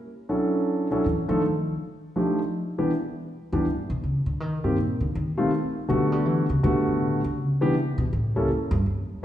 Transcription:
0.29 0.86 F#3 soft
0.29 0.87 C#4 soft
0.29 0.86 D4 soft
0.29 0.87 E4 soft
0.29 0.87 A4 medium
0.91 1.03 F#3 medium
0.91 1.03 C#4 medium
0.91 1.04 D4 medium
0.91 1.04 E4 soft
0.91 1.04 A4 medium
1.06 1.28 E3 medium
1.28 1.76 D#3 medium
1.28 1.41 F3 medium
1.28 1.41 A3 medium
1.28 1.41 D4 soft
1.28 1.41 D#4 medium
1.28 1.41 A4 medium
2.16 2.38 F3 soft
2.16 2.38 A3 soft
2.16 2.38 D4 soft
2.16 2.38 D#4 soft
2.16 2.38 G4 medium
2.78 2.90 E3 medium
2.78 2.90 G3 medium
2.78 2.90 B3 medium
2.78 2.90 D4 medium
2.78 2.90 G4 medium
3.52 3.65 F#2 medium
3.52 3.64 E3 medium
3.52 3.65 G3 medium
3.52 3.65 B3 medium
3.52 3.65 D4 medium
3.52 3.64 G4 medium
3.66 3.89 G2 medium
3.90 4.02 B2 medium
4.04 4.26 C#3 medium
4.26 4.40 D3 medium
4.40 4.63 D#3 loud
4.64 4.76 G2 medium
4.64 4.76 D#3 medium
4.64 4.76 G3 soft
4.64 4.76 A#3 soft
4.64 4.76 C4 medium
4.64 4.76 G4 medium
4.78 5.00 A#2 medium
5.01 5.14 D3 medium
5.15 5.29 D#3 medium
5.38 5.50 D#3 medium
5.38 5.50 G3 medium
5.38 5.50 A3 medium
5.38 5.50 C4 medium
5.38 5.50 F4 medium
5.88 6.45 D3 medium
5.88 6.12 F#3 medium
5.88 6.45 G3 medium
5.88 6.45 A3 medium
5.88 6.45 B3 medium
5.88 6.45 F#4 medium
6.12 6.26 G3 loud
6.26 6.49 E3 medium
6.50 6.62 C#3 medium
6.63 7.20 D3 medium
6.63 6.87 D3 loud
6.63 7.20 G3 medium
6.63 7.19 A3 medium
6.63 7.20 B3 medium
6.63 7.20 F#4 medium
6.87 7.02 F#2 medium
7.02 7.24 A2 medium
7.24 7.39 D3 medium
7.39 7.97 C#3 medium
7.61 7.73 E3 medium
7.61 7.73 G3 medium
7.61 7.73 B3 medium
7.61 7.73 D4 medium
7.61 7.73 G4 medium
7.98 8.11 B2 medium
8.13 8.36 A2 medium
8.36 8.48 C#2 soft
8.36 8.48 G3 medium
8.36 8.48 A#3 medium
8.36 8.48 C#4 medium
8.36 8.48 E4 medium
8.36 8.48 A4 medium
8.49 8.70 E2 medium
8.71 8.85 G2 loud
8.86 9.24 F#2 medium

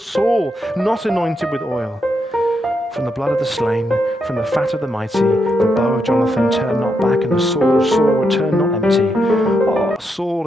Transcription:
0.15 0.61 C5 medium
0.62 0.78 D5 medium
0.80 0.98 D#5 medium
1.09 1.29 F5 medium
1.41 1.60 D#5 medium
1.71 1.91 D5 medium
2.03 2.22 C5 medium
2.34 2.53 A#4 medium
2.64 2.84 F5 medium
2.96 3.16 D5 medium
3.27 3.46 C5 medium
3.58 3.77 A#4 medium
3.91 4.10 C5 medium
4.21 4.36 D#5 medium
4.36 4.52 D5 medium
4.52 5.12 C5 medium
5.14 5.59 G3 medium
5.14 5.29 A#4 medium
5.31 5.45 A4 medium
5.46 5.61 A#4 medium
5.60 5.75 A3 medium
5.60 5.75 C5 medium
5.76 5.95 A#3 medium
5.76 5.95 D5 medium
6.08 6.27 C4 medium
6.08 6.22 A#4 medium
6.23 6.38 C5 medium
6.37 6.56 A#3 medium
6.37 6.52 D5 medium
6.53 6.68 D#5 medium
6.69 6.88 A3 medium
6.69 6.84 D5 medium
6.84 6.99 C5 medium
6.99 7.18 G3 medium
6.99 7.59 A#4 medium
7.31 7.50 F3 medium
7.61 7.80 C4 medium
7.61 7.76 G4 medium
7.75 7.91 A4 medium
7.91 8.11 A3 medium
7.91 8.06 A#4 medium
8.08 8.82 C5 medium
8.23 8.42 G3 medium
8.52 8.72 F3 medium
8.83 9.03 G3 loud
8.83 9.44 D5 medium
9.15 9.30 A#3 medium
9.30 9.45 A3 medium
9.45 9.96 G3 medium
9.45 9.61 A#4 medium
9.60 9.76 C5 medium
9.76 9.92 D5 medium
9.91 9.96 D#5 medium

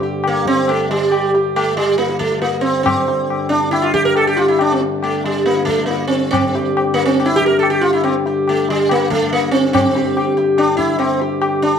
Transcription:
0.00 6.30 G2 medium
0.00 6.31 D3 medium
0.00 0.23 G4 soft
0.00 tabla te medium
0.24 0.47 A#3 medium
0.24 tabla na medium
0.45 0.69 C4 loud
0.45 tabla ke medium
0.68 0.90 A3 medium
0.68 tabla na medium
0.91 1.31 G3 medium
0.91 tabla te medium
1.11 1.32 G4 soft
1.11 tabla na medium
1.34 1.55 G4 soft
1.34 tabla te medium
1.56 1.76 A3 medium
1.56 tabla na medium
1.77 1.97 G3 medium
1.77 tabla te medium
1.98 2.19 A#3 medium
1.98 tabla te medium
2.09 tabla te medium
2.19 2.41 A3 medium
2.19 tabla ke medium
2.31 tabla te medium
2.42 2.65 A#3 medium
2.42 tabla te medium
2.61 2.82 C4 medium
2.61 tabla te medium
2.83 3.49 C4 medium
2.83 tabla na loud
2.83 tabla ge medium
3.08 tabla te medium
3.30 tabla na medium
3.49 3.71 D4 medium
3.49 tabla te medium
3.71 3.84 E4 medium
3.71 tabla na medium
3.82 3.93 F4 medium
3.94 4.05 G4 loud
3.94 tabla ke medium
4.05 4.16 A#4 loud
4.15 4.27 A4 medium
4.15 tabla na medium
4.27 4.39 G4 medium
4.37 4.48 F4 medium
4.37 tabla te medium
4.48 4.60 E4 medium
4.59 4.72 D4 medium
4.59 tabla na medium
4.72 4.82 C4 medium
4.81 tabla te medium
5.03 5.25 A3 medium
5.03 tabla na medium
5.24 5.45 G3 medium
5.24 tabla te medium
5.46 5.65 A#3 medium
5.46 tabla te medium
5.57 tabla te medium
5.65 5.85 A3 medium
5.65 tabla ke medium
5.79 tabla te medium
5.86 6.07 A#3 medium
5.91 tabla te medium
6.07 6.30 C4 medium
6.12 tabla te medium
6.31 11.79 G2 medium
6.31 11.79 D3 medium
6.31 6.93 C4 medium
6.31 tabla na loud
6.31 tabla ge medium
6.55 6.75 G4 soft
6.55 tabla te medium
6.77 tabla na medium
6.94 7.05 A#3 medium
6.99 tabla te medium
7.06 7.29 C4 medium
7.20 tabla na medium
7.26 7.39 E4 medium
7.36 7.46 G4 loud
7.41 tabla ke medium
7.46 7.59 A#4 medium
7.59 7.70 A4 medium
7.63 tabla na medium
7.70 7.82 G4 medium
7.81 7.92 F4 medium
7.81 tabla te medium
7.93 8.03 E4 medium
8.03 8.14 C4 medium
8.03 tabla na medium
8.26 8.46 G4 soft
8.26 tabla te medium
8.48 8.70 A3 medium
8.48 tabla na medium
8.69 8.91 G3 medium
8.69 tabla te medium
8.89 9.10 A#3 loud
8.89 tabla na medium
9.10 9.32 A3 medium
9.10 tabla ke medium
9.33 9.51 A#3 medium
9.33 tabla te medium
9.51 9.72 C4 loud
9.51 tabla te medium
9.73 10.33 C4 medium
9.73 tabla na medium
9.73 tabla ge medium
9.95 10.16 G4 soft
9.95 tabla te medium
10.17 10.36 G4 soft
10.17 tabla na medium
10.37 10.57 G4 soft
10.37 tabla te medium
10.58 10.76 D4 medium
10.58 tabla na medium
10.77 10.98 E4 loud
10.77 tabla ke medium
10.99 11.19 C4 medium
10.99 tabla na medium
11.21 11.40 G4 soft
11.21 tabla te medium
11.41 11.62 G4 soft
11.41 tabla na medium
11.62 11.79 D4 medium
11.62 tabla te medium

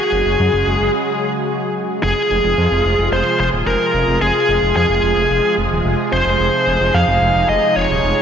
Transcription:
0.00 2.01 C#3 medium
0.00 1.99 F#3 medium
0.00 2.01 G#3 medium
0.00 2.00 F#4 medium
0.00 0.90 G#4 medium
0.00 2.01 G#4 loud
0.12 0.22 F#1 medium
0.26 0.36 F#1 medium
0.40 0.50 F#2 loud
0.53 0.63 F#1 medium
0.67 0.77 F#1 loud
0.81 0.90 F#1 medium
2.03 2.13 F1 loud
2.03 8.21 C3 medium
2.03 8.21 F3 medium
2.03 8.21 G#3 medium
2.03 6.36 F4 medium
2.03 8.21 G#4 loud
2.03 3.09 G#4 loud
2.31 2.41 F1 medium
2.44 2.54 F1 medium
2.58 2.68 F2 loud
2.72 2.81 F1 medium
2.85 2.95 F1 loud
2.99 3.09 F1 medium
3.13 3.22 F1 loud
3.13 3.39 C5 loud
3.40 3.50 F1 medium
3.40 3.47 C5 loud
3.54 3.63 D#1 medium
3.67 3.77 F1 loud
3.67 4.18 A#4 loud
3.94 4.04 F1 loud
4.08 4.18 F1 medium
4.22 4.31 F1 loud
4.22 4.75 G#4 loud
4.49 4.59 F1 medium
4.62 4.72 F1 medium
4.76 4.86 F2 loud
4.76 5.54 G#4 medium
4.90 5.00 F1 medium
5.03 5.13 F1 loud
5.17 5.27 F1 medium
5.31 5.40 F1 loud
5.58 5.68 F1 loud
5.72 5.81 D#1 medium
5.85 5.95 F1 loud
6.13 6.22 F1 loud
6.13 6.97 C5 loud
6.26 6.36 F1 medium
6.40 6.50 F1 loud
6.40 8.21 D#4 medium
6.67 6.77 F1 medium
6.81 6.91 F1 medium
6.95 7.04 F2 loud
6.95 7.49 F5 loud
7.08 7.18 F1 medium
7.22 7.31 F1 loud
7.35 7.45 F1 medium
7.49 7.59 F1 loud
7.49 7.74 D#5 loud
7.76 7.86 F1 medium
7.76 8.21 C#5 loud
7.90 8.00 D#1 medium
8.04 8.13 F1 loud

